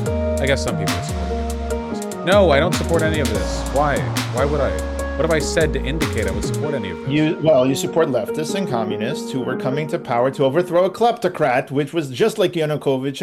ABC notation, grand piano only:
X:1
M:4/4
L:1/16
Q:1/4=146
K:Bbm
V:1 name="Grand piano"
[B,B]8 z2 [G,G]2 [B,B]4 | [B,B]2 [A,A]2 [G,G]2 [A,A]2 [B,B]3 [G,G] [A,A]2 [B,B]2 | [Dd]8 z2 [B,B]2 [Dd]4 | [Dd]2 [B,B]2 [A,A]2 [B,B]4 [A,A]2 [B,B]2 [A,A]2 |
[B,B]8 z2 [G,G]2 [B,B]4 | [B,B]2 [A,A]2 [G,G]2 [A,A]2 [B,B]3 [G,G] [A,A]2 [B,B]2 | z16 | z16 |]